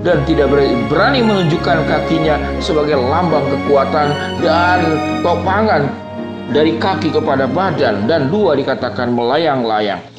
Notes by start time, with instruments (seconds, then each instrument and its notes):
Already playing: harp G#2 D#3 G#3 G#4 D#5 D#6, grand piano D#3 G3 G#3 D#4 G#4 D#5
0.09 double bass section C#2, grand piano C#2, harp C#3, viola section F3 G#3, french horn section C#4, violin section C#4 G#4 C#6, cello section C#4, oboe C#5, flute section F5
0.28 harp G#3, grand piano C#5
0.45 viola section F3 G#3, violin section C#4 G#4, grand piano F4
0.62 grand piano G#4, harp G#4
0.80 double bass section C#2, viola section F3 G#3, violin section C#4 G#4, grand piano C#5, harp F5
0.98 grand piano G#3, harp G#5
1.14 viola section F3 G#3, grand piano G3, violin section C#4 G#4 F6, french horn section F4, cello section F4, harp F5, oboe F5, flute section G#5
1.33 grand piano G#3, harp G#4
1.50 double bass section C#2, grand piano G#2, viola section F3 G#3, french horn section C#4, violin section C#4 G#4 C#6, cello section C#4, oboe C#5, flute section F5
1.69 harp G#3, grand piano C#5
1.86 viola section F3 G#3, violin section C#4 G#4, grand piano F4
2.04 grand piano G#4, harp G#4
2.20 double bass section C#2, viola section F3 G#3, violin section C#4 G#4, grand piano C#5, harp F5
2.39 grand piano G#3
2.55 viola section F3 G#3, grand piano G3, cello section C4, violin section C#4 G#4 C6, french horn section C5, oboe C5, flute section D#5, harp F5
2.75 grand piano G#3, harp G#4
2.91 harp F#2, grand piano F#2, double bass section F#2, viola section F#3 A#3, french horn section C#4, violin section C#4 F#4 C#6, cello section C#4, flute section F#5
2.95 oboe C#5
3.11 harp A#3, grand piano C#5
3.29 viola section F#3 A#3, harp C#4, violin section C#4 F#4, grand piano F#4
3.47 harp A#4, grand piano A#4
3.65 double bass section F#2, viola section F#3 A#3, violin section C#4 F#4, grand piano C#5, harp F#5
3.84 grand piano A#3, harp A#5
4.02 viola section F#3 A#3, grand piano G#3, violin section C#4 F#4 F#6, french horn section F#4, cello section F#4, harp F#5, oboe F#5, flute section A#5
4.20 grand piano A#3, harp A#4
4.38 double bass section F#2, grand piano C#3, harp C#3, viola section F#3 A#3, violin section C#4 F#4 D#6, french horn section D#4, cello section D#4, oboe D#5, flute section F#5
4.56 harp A#3, grand piano C#5
4.74 viola section F#3 A#3, violin section C#4 F#4, grand piano F#4
4.92 grand piano A#4, harp A#4
5.09 double bass section F#2, viola section F#3 A#3, violin section C#4 F#4, grand piano C#5, harp F#5
5.28 grand piano A#3
5.46 viola section F#3 A#3, grand piano G#3, cello section G#3, french horn section G#3, violin section C#4 F#4 G#5, oboe G#4, flute section C5, harp F#5
5.63 grand piano A#3, harp A#4
5.81 double bass section G2, grand piano G2, harp G2, viola section D#3 A#3, french horn section A#3, cello section A#3, violin section D#4 F4 A#5, oboe A#4, flute section D#5
6.00 harp A#3, grand piano D#5
6.17 viola section D#3 A#3, violin section D#4 F4, grand piano F4, harp D#5
6.36 grand piano A#4, harp A#4
6.54 double bass section G2, viola section D#3 A#3, violin section D#4 F4, grand piano D#5, harp F5
6.72 grand piano A#3, harp D#6
6.89 viola section D#3 A#3, grand piano G#3, french horn section D#4, cello section D#4, violin section D#4 F4 D#6, oboe D#5, harp F5, flute section G5
7.08 grand piano A#3, harp A#4
7.25 double bass section G2, grand piano G2, harp G2, viola section D#3 A#3, french horn section C4, cello section C4, violin section D#4 F4 C6, oboe C5, flute section D#5
7.44 harp A#3, grand piano D#5
7.62 viola section D#3 A#3, violin section D#4 F4, grand piano F4, harp D#5
7.82 grand piano A#4, harp A#4
8.00 double bass section G2, viola section D#3 A#3, french horn section A#3, cello section A#3, violin section D#4 F4 A#5, oboe A#4, flute section D#5, grand piano D#5, harp F5
8.21 grand piano A#3, harp D#6
8.40 viola section D#3 A#3, grand piano G#3, violin section D#4 F4, harp F5
8.59 grand piano A#3, harp A#4
8.77 double bass section G2, grand piano G2, harp G2, viola section D#3 A#3, french horn section G3, cello section G3, violin section D#4 F4 G5, oboe G4, flute section A#4
8.99 harp A#3, grand piano D#5